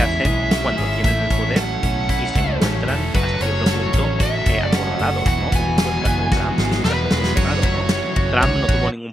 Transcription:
Already playing: fingered electric bass E2, clean electric guitar C#3 G#3 C#4
0.00 overdriven electric guitar E3 C#4 E4 G#4, lead electric guitar E5
0.25 fingered electric bass B1, clean electric guitar G#3, kick, closed hi-hat
0.50 overdriven electric guitar C#3 E3 C#4 E4 G#4, snare, closed hi-hat
0.77 fingered electric bass G#1, clean electric guitar G#3, overdriven electric guitar C#4 E4 G#4, open hi-hat
1.03 fingered electric bass A1, overdriven electric guitar A2 E3 A3 C#4 E4 A4, lead electric guitar E5, kick, closed hi-hat
1.30 fingered electric bass A1, overdriven electric guitar A3 C#4 E4 A4, kick, closed hi-hat
1.56 overdriven electric guitar A2 E3 A3 C#4 E4 A4, lead electric guitar F#5, snare, closed hi-hat
1.83 fingered electric bass B1, overdriven electric guitar A3 C#4 E4 A4, kick, closed hi-hat
2.09 overdriven electric guitar A3 C#4 E4 A4, kick, closed hi-hat
2.35 fingered electric bass C#2, clean electric guitar A3, kick, closed hi-hat
2.61 fingered electric bass A1, overdriven electric guitar A2 E3 A3 C#4 E4 A4, snare, closed hi-hat
2.87 fingered electric bass E1, overdriven electric guitar A3 C#4 E4 A4, open hi-hat
3.13 fingered electric bass F#1, overdriven electric guitar F#2 C#3 F#3 A3 F#4 A4, lead electric guitar B4, kick, closed hi-hat
3.40 fingered electric bass F#1, overdriven electric guitar F#3 A3 F#4 A4, clean electric guitar C#4, lead electric guitar C#5, closed hi-hat
3.66 overdriven electric guitar F#2 C#3 F#3 A3 F#4 A4, snare, closed hi-hat
3.93 fingered electric bass A1, overdriven electric guitar F#3 A3 F#4 A4, clean electric guitar C#4, kick, closed hi-hat
4.19 overdriven electric guitar F#3 A3 F#4 A4, lead electric guitar E5, kick, snare, closed hi-hat
4.46 fingered electric bass F#1, clean electric guitar A3, kick, closed hi-hat
4.65 lead electric guitar D5
4.72 overdriven electric guitar F#2 C#3 F#3 A3 F#4 A4, clean electric guitar C#4, lead electric guitar F#5, snare, closed hi-hat
4.99 fingered electric bass F#1, overdriven electric guitar F#3 A3 F#4 A4, open hi-hat
5.26 fingered electric bass E1, overdriven electric guitar E3 G#3 B3 E4 F#4, lead electric guitar F#5, kick, closed hi-hat
5.52 fingered electric bass E1, overdriven electric guitar B3 E4 F#4, lead electric guitar G#5, kick, closed hi-hat
5.78 overdriven electric guitar E3 G#3 B3 E4 F#4, snare, closed hi-hat
6.05 fingered electric bass F#1, overdriven electric guitar B3 E4 F#4, kick, closed hi-hat
6.32 overdriven electric guitar G#3 B3 E4 F#4, kick, snare
6.58 fingered electric bass G#1, clean electric guitar G#3, snare
6.71 snare
6.83 fingered electric bass E1, overdriven electric guitar E3 G#3 B3 E4 F#4, clean electric guitar A3, lead electric guitar B4, snare
6.98 clean electric guitar B3
7.10 fingered electric bass E1, clean electric guitar G#3, overdriven electric guitar B3 E4 F#4, snare
7.24 snare
7.36 fingered electric bass F#1, overdriven electric guitar F#2 C#3 E3 A3 C#4 F#4, clean electric guitar F#3, lead electric guitar C#5, kick, crash
7.63 overdriven electric guitar E3 A3 C#4 F#4, clean electric guitar E4, kick, clap, ride
7.89 overdriven electric guitar E3 A3 C#4 F#4, clean electric guitar C#5, snare, clap, ride
8.16 fingered electric bass F#1, clean electric guitar F#4, kick, ride
8.41 fingered electric bass C#2, lead electric guitar C#5, clean electric guitar C#5, kick, ride
8.68 fingered electric bass A1, overdriven electric guitar E3 A3 C#4 F#4, kick, ride

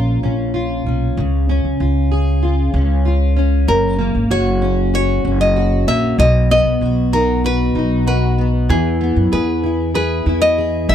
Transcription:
Already playing: upright bass A#1, steel-string acoustic guitar A#2 C#4 F4 A#4
0.23 upright bass A#1, steel-string acoustic guitar C#4
0.54 steel-string acoustic guitar F4
0.86 upright bass B1, steel-string acoustic guitar C#4
1.17 upright bass C#2, steel-string acoustic guitar C#3
1.49 steel-string acoustic guitar C#4
1.65 upright bass C#2
1.80 upright bass C#2, steel-string acoustic guitar F4
2.12 steel-string acoustic guitar G#4
2.43 steel-string acoustic guitar F4
2.74 upright bass C#2, steel-string acoustic guitar C#4
3.05 steel-string acoustic guitar F4
3.36 steel-string acoustic guitar C#4
3.68 upright bass F#1, steel-string acoustic guitar F#2, nylon-string guitar A#4
3.99 steel-string acoustic guitar A#3
4.15 upright bass G#1
4.30 upright bass F#1, steel-string acoustic guitar F#4, nylon-string guitar C#5
4.62 steel-string acoustic guitar C#4
4.94 steel-string acoustic guitar F#4, nylon-string guitar C#5
5.25 upright bass F#1, steel-string acoustic guitar C#4
5.41 nylon-string guitar D#5
5.56 steel-string acoustic guitar F#4
5.87 upright bass A#1, steel-string acoustic guitar A#3, nylon-string guitar E5
6.18 upright bass B1, steel-string acoustic guitar B2, nylon-string guitar D#5
6.51 steel-string acoustic guitar B3, nylon-string guitar D#5
6.65 upright bass B1
6.81 upright bass B1, steel-string acoustic guitar F#4
7.13 steel-string acoustic guitar D#4, nylon-string guitar A#4
7.44 steel-string acoustic guitar F#4, nylon-string guitar B4
7.75 upright bass B1, steel-string acoustic guitar D#4
8.07 steel-string acoustic guitar F#4, nylon-string guitar B4
8.38 steel-string acoustic guitar B3
8.69 upright bass E2, steel-string acoustic guitar E3, nylon-string guitar G#4
9.01 steel-string acoustic guitar B3
9.16 upright bass F#2
9.32 upright bass E2, steel-string acoustic guitar G#4, nylon-string guitar B4
9.64 steel-string acoustic guitar E4
9.95 steel-string acoustic guitar G#4, nylon-string guitar B4
10.26 upright bass E2, steel-string acoustic guitar E4
10.42 nylon-string guitar D#5
10.58 steel-string acoustic guitar G#4
10.89 upright bass G#1, steel-string acoustic guitar G#2, nylon-string guitar E5

